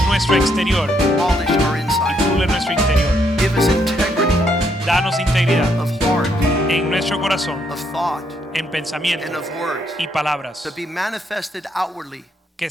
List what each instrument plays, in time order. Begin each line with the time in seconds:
0.00 upright piano A#5
0.09 upright bass A#1, brush sweep
0.29 upright piano D3 G#3 C4 G4 C6
0.39 upright bass D2, kick, snare, hi-hat pedal
0.69 upright bass G2, brush sweep, kick, snare
0.88 upright piano D5
0.99 upright bass F2, upright piano D3 G#3 C4 G4, kick, snare, hi-hat pedal
1.18 snare
1.28 upright bass D#2, upright piano F5, brush sweep, kick, snare
1.46 upright piano D#3 G3 D4 F4 G5, muted upright bass stroke
1.58 upright bass A#2, kick, snare, hi-hat pedal
1.88 upright bass F2, upright piano A#5, brush sweep, kick, snare
2.05 upright piano G#5
2.18 upright bass G2, upright piano D#3 G3 D4 F4, kick, snare, hi-hat pedal
2.36 kick
2.48 upright bass D#2, upright piano G5, brush sweep, kick, snare
2.67 upright piano F5
2.77 upright bass C2, upright piano D#5, kick, snare, hi-hat pedal
2.94 upright piano D5, kick, crash
3.08 upright bass D2, brush sweep
3.38 upright bass A#1, kick, snare, hi-hat pedal
3.56 upright piano F3 A#3 D4 G4 A#4
3.67 upright bass D2, upright piano C5, brush sweep, kick, snare
3.86 snare
3.98 upright bass D#2, upright piano D5, kick, snare, hi-hat pedal
4.17 upright piano F3 C4 D#4 G#4 D#5, snare
4.29 upright bass F2, brush sweep, kick, snare
4.40 upright piano E5
4.47 upright piano F5
4.60 upright bass G#2, kick, snare, hi-hat pedal
4.80 snare
4.92 upright bass C3, upright piano G5, brush sweep, kick, snare
5.12 upright piano E5
5.26 upright bass B2, kick, snare, hi-hat pedal
5.47 upright piano F3 A#3 D4 G#4 D5, snare
5.62 upright bass A#2, snare
6.00 upright bass G#2, upright piano F3 A#3 D4 A#4, snare, hi-hat pedal
6.24 floor tom
6.31 upright piano D#2
6.39 upright bass D#2, upright piano D3, kick, crash
6.44 upright piano F4 D#5
6.56 upright piano G4
6.67 cymbal swell
6.85 upright piano A#4
6.93 upright piano D5
7.01 upright piano F5
7.10 upright piano A#5
7.20 upright piano D6
7.30 upright piano F6
7.42 upright piano A#6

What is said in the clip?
nuestro exterior polish our inside, y pule nuestro interior. Give us integrity Danos integridad of heart, en nuestro corazón, of thought, en pensamiento and of words y palabras. to be manifested outwardly que